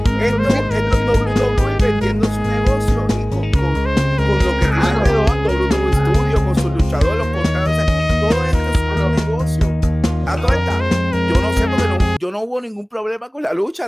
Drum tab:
HH |xxxxxxxx|xxxxxxxx|xxxxxxxx|xxxxxxxo|
SD |--o--oo-|--o--oo-|--o--oo-|--o---o-|
BD |o---oo-o|o---oo--|o---oo-o|o--ooo-o|

HH |xxxxxxxo|xxxxxxxo|xxxxxxxo|
SD |--o--oo-|--o---o-|--o---o-|
BD |o---oo-o|o---oo--|o---oo-o|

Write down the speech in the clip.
esto, esto es WWE vendiendo su negocio y con, lo que tiene alrededor, WWE Studio, con sus luchadores, los contratos, o sea, todo esto es un negocio. A toda esta, yo no sé porque no, yo no hubo ningún problema con la lucha.